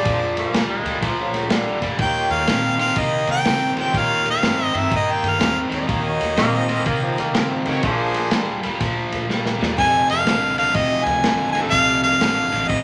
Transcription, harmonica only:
Already playing: D5
2.01 G5
2.32 F5
2.80 F5
2.99 D#5
3.31 G5
3.80 G5
3.98 F5
4.30 F5
4.65 D#5
4.77 E5
4.96 D#5
5.12 G5
5.30 F5
5.75 D#5
9.79 G#5
10.10 F5
10.58 F5
10.75 D#5
11.05 G#5
11.52 G#5
11.71 F5
12.03 F5
12.68 D#5

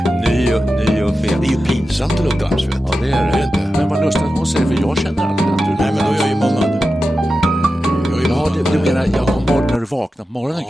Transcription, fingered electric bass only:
Already playing: F2
0.25 C2
0.87 D2
1.89 G1
2.51 C2
3.53 G2
4.15 D#2
5.17 G2
5.79 G#2
6.81 D#2
7.43 E2
8.45 F2
9.06 A#1

